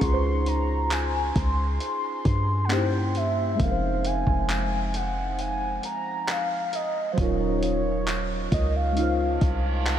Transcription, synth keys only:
0.00 2.65 C#4 medium
0.00 2.66 D#4 medium
0.00 2.64 G#4 medium
0.04 2.67 F4 medium
0.04 0.10 B4 medium
0.13 2.72 C5 medium
2.68 3.58 A#3 medium
2.68 3.59 C#4 medium
2.68 2.77 D#4 soft
2.68 3.60 G4 medium
2.73 3.61 C5 medium
2.77 3.63 E4 medium
3.55 7.11 G#3 medium
3.55 7.13 C4 medium
3.60 7.15 F3 medium
3.60 7.14 D#4 medium
3.65 3.68 A#4 medium
3.71 7.19 C5 medium
7.13 8.91 F#3 medium
7.13 8.92 C#4 medium
7.18 8.93 D#4 medium
7.18 8.94 F4 medium
7.23 8.96 A#4 medium
8.92 9.99 G#3 medium
8.92 9.99 C#4 medium
8.97 9.99 D#4 medium
8.97 9.99 F4 medium
9.02 9.99 C5 medium

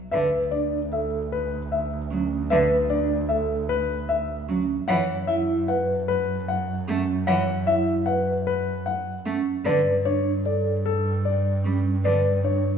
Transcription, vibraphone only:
0.12 0.38 B4 medium
0.52 0.78 D4 medium
0.92 1.17 A4 soft
2.11 2.37 C#4 medium
2.50 2.76 B4 medium
2.90 3.16 D4 medium
3.30 3.56 A4 medium
4.49 4.75 C#4 medium
4.88 5.15 C#5 medium
5.28 5.54 E4 medium
5.68 5.94 B4 medium
6.87 7.13 C#4 medium
7.27 7.53 C#5 medium
7.67 7.93 E4 medium
8.06 8.32 B4 medium
9.25 9.52 C#4 medium
9.66 9.91 B4 medium
10.06 10.31 D4 medium
10.45 10.71 A4 medium
11.64 11.90 C#4 medium
12.04 12.30 B4 medium
12.44 12.70 D4 soft

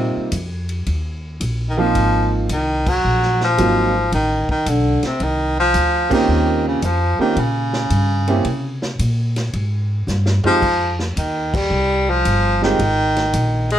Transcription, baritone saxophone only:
0.00 0.70 C3 loud
1.69 1.80 D#3 medium
1.78 2.32 F3 loud
2.53 2.90 D#3 medium
2.89 3.42 F#3 loud
3.44 4.09 F3 loud
4.14 4.47 D#3 loud
4.51 4.70 D#3 medium
4.69 5.04 D3 medium
5.06 5.25 C3 medium
5.23 5.59 D#3 loud
5.60 6.09 F3 loud
6.14 6.63 D#3 medium
6.68 6.86 C#3 medium
6.84 7.20 F3 medium
7.21 7.41 D#3 medium
7.39 9.00 C#3 medium
10.46 10.96 F3 loud
11.18 11.57 D#3 medium
11.55 12.11 G3 loud
12.10 12.63 F3 medium
12.64 13.67 D#3 loud
13.72 13.79 G#3 loud

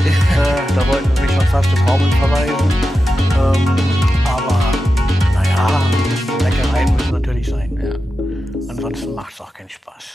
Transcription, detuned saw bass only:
0.00 0.30 F#2 medium
0.33 0.43 A#2 medium
0.69 0.79 F#2 loud
0.81 0.91 F#1 medium
1.17 1.27 F#1 medium
1.29 1.39 F#2 medium
1.41 1.73 F#2 loud
1.77 1.86 F#2 medium
1.88 2.21 F#2 medium
2.24 2.34 A#2 medium
2.59 2.69 F#2 loud
2.72 2.81 F#1 medium
3.07 3.17 F#1 medium
3.19 3.29 F#2 medium
3.31 3.63 F#2 loud
3.67 3.76 F#2 medium
3.78 4.11 F#2 medium
4.14 4.24 A#2 medium
4.50 4.60 F#2 loud
4.62 4.72 F#1 loud
4.97 5.07 F#1 medium
5.09 5.19 F#2 medium
5.21 5.54 F#2 loud
5.56 5.67 F#2 medium
5.69 6.01 F#2 medium
6.05 6.14 A#2 medium
6.40 6.50 F#2 loud
6.52 6.62 F#1 medium
6.64 6.89 C#2 loud
6.88 7.01 F#1 loud
7.00 7.10 E2 medium

